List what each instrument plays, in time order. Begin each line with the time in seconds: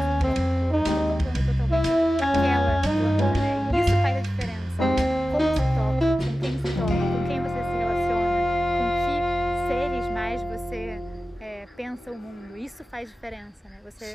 Already playing: upright bass D#2, trombone C#4, tenor saxophone C#4
0.20 trombone C4, tenor saxophone C4, kick, ride
0.36 upright bass F2, kick, ride
0.70 trombone D#4, tenor saxophone D#4
0.85 upright bass D#2, grand piano G#3 C4 D#4 G4, kick, snare, hi-hat pedal, ride
1.20 kick, ride
1.35 upright bass C2, kick, ride
1.71 trombone E4, tenor saxophone E4
1.84 upright bass E2, kick, hi-hat pedal, ride
2.19 trombone C#4, tenor saxophone C#4, ride
2.34 upright bass F2, grand piano G#3 C4 C#4 F4, kick, ride
2.69 kick
2.84 upright bass G2, trombone D#4, tenor saxophone D#4, kick, hi-hat pedal, ride
3.18 grand piano G#3 B3 D#4 F4, trombone C#4, tenor saxophone C#4, ride
3.34 upright bass G#2, kick, snare, ride
3.70 trombone F4, tenor saxophone F4, kick
3.87 upright bass G2, kick, hi-hat pedal, ride
4.24 ride
4.40 upright bass F2, kick, ride
4.79 grand piano G#3 C4 D#4 G4, tenor saxophone C4, trombone C4
4.97 upright bass D#2, kick, hi-hat pedal, ride
5.38 trombone D#4, tenor saxophone D#4, snare
5.56 upright bass C2, trombone C4, tenor saxophone C4, kick, ride
6.01 tenor saxophone E4, trombone E4
6.19 upright bass C#2, snare, hi-hat pedal
6.42 snare
6.64 snare
6.75 grand piano F2
6.82 grand piano F3
6.87 upright bass F1, trombone F3, grand piano G#3, tenor saxophone F4, kick, crash
6.94 grand piano D#4
7.01 grand piano G4
7.36 cymbal swell